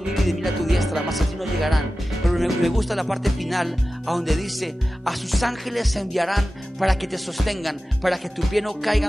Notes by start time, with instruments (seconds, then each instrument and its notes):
0.05 upright bass F#1, clean electric guitar A3 E4 F#4 C#5, closed hi-hat
0.17 upright bass F#2, muted clean electric guitar stroke, kick, snare, clap
0.31 muted clean electric guitar stroke, closed hi-hat
0.43 upright bass G#1, clean electric guitar A3 E4 F#4 C#5, open hi-hat
0.56 upright bass E1, muted clean electric guitar stroke, closed hi-hat
0.69 upright bass F#1, clean electric guitar A3 E4 F#4 C#5, kick, closed hi-hat
0.83 closed hi-hat
0.94 clean electric guitar A3 E4 F#4 C#5, closed hi-hat
1.06 upright bass E1, clean electric guitar A3 E4 F#4 C#5, closed hi-hat
1.20 muted clean electric guitar stroke, kick, snare, clap
1.32 muted clean electric guitar stroke
1.45 upright bass F#1, clean electric guitar A3 E4 F#4 C#5, open hi-hat
1.58 clean electric guitar A3 E4 F#4 C#5, snare, closed hi-hat
1.71 upright bass G#1, clean electric guitar A3 E4 F#4 C#5, kick, snare
1.84 muted clean electric guitar stroke
1.97 upright bass A1, muted clean electric guitar stroke, snare
2.10 upright bass F#1, clean electric guitar A3 E4 F#4 C#5, snare
2.23 upright bass F#2, muted clean electric guitar stroke, kick, snare
2.36 upright bass C#2, muted clean electric guitar stroke
2.48 clean electric guitar A3 E4 F#4 C#5, snare
2.61 upright bass B1, muted clean electric guitar stroke, snare
2.75 kick, closed hi-hat
3.01 closed hi-hat
3.13 closed hi-hat
3.26 kick, snare, clap
3.39 closed hi-hat
3.52 closed hi-hat
3.65 snare, closed hi-hat
3.78 kick, closed hi-hat
3.92 closed hi-hat
4.04 closed hi-hat
4.17 closed hi-hat
4.29 kick, snare, clap
4.42 closed hi-hat
4.55 closed hi-hat
4.68 closed hi-hat
4.81 kick, closed hi-hat
5.07 closed hi-hat
5.20 closed hi-hat
5.33 kick, snare, clap
5.59 closed hi-hat
5.71 snare, closed hi-hat
5.85 kick, closed hi-hat
5.99 closed hi-hat
6.10 closed hi-hat
6.24 closed hi-hat
6.37 kick, snare, clap
6.50 closed hi-hat
6.62 closed hi-hat
6.75 closed hi-hat
6.88 kick, closed hi-hat
7.15 closed hi-hat
7.27 closed hi-hat
7.39 kick, snare, clap
7.66 closed hi-hat
7.78 closed hi-hat
7.91 kick, closed hi-hat
8.05 closed hi-hat
8.16 closed hi-hat
8.30 closed hi-hat
8.42 kick, snare, clap
8.56 closed hi-hat
8.69 closed hi-hat
8.81 closed hi-hat
8.94 kick, closed hi-hat